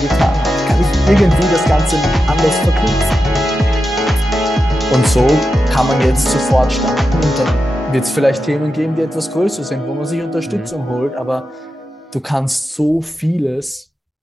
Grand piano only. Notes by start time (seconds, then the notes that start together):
0.10 C#3 E4 F#4 B4 C#5 E5
0.45 C#3 E4 F#4 B4 C#5 D#5
0.83 C#3 E4 F#4 B4 C#5 D#5
1.07 C#3 E4 F#4 B4 C#5 D#5
1.31 F#3 E4 F#4 B4 C#5 E5
1.42 F#3 E4 F#4 A4 C#5 D#5
1.66 F#3 E4 F#4 A4 C#5 E5
2.04 F#3 E4 F#4 A4 C#5 F#5
2.38 F#3 E4 F#4 A4 C#5 E5
2.76 F#3 E4 F#4 A4 C#5 E5
3.01 F#3 E4 F#4 A4 C#5 E5
3.25 A3 E4 F#4 A4 C#5 F#5
3.35 A3 E4 G#4 A4 C#5 E5
3.60 A3 E4 G#4 A4 C#5 E5
3.97 A3 E4 G#4 A4 C#5 F#5
4.32 A3 E4 G#4 A4 C#5 E5
4.70 A3 E4 G#4 A4 C#5 E5
4.94 A3 E4 G#4 A4 C#5 E5
5.18 A3 E4 G#4 A4 C#5 F#5
5.29 E4 G#4 A4 C#5 E5
5.53 B3 G#4 A4 B4 C#5 D#5
5.91 B3 G#4 A4 B4 C#5 F#5
6.26 B3 G#4 A4 B4 C#5 D#5
6.63 B3 G#4 A4 B4 C#5 D#5
6.88 B3 G#4 A4 B4 C#5 D#5
7.12 B3 G#4 A4 B4 C#5 F#5
7.23 C#4 G#4 A4 B4 C#5 D#5
7.47 E4 F#4 B4 C#5 D#5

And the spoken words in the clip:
getan habe? Kann ich irgendwie das Ganze anders verknüpfen? Und so kann man jetzt sofort starten und dann wird es vielleicht Themen geben, die etwas größer sind, wo man sich Unterstützung mhm. holt, aber du kannst so vieles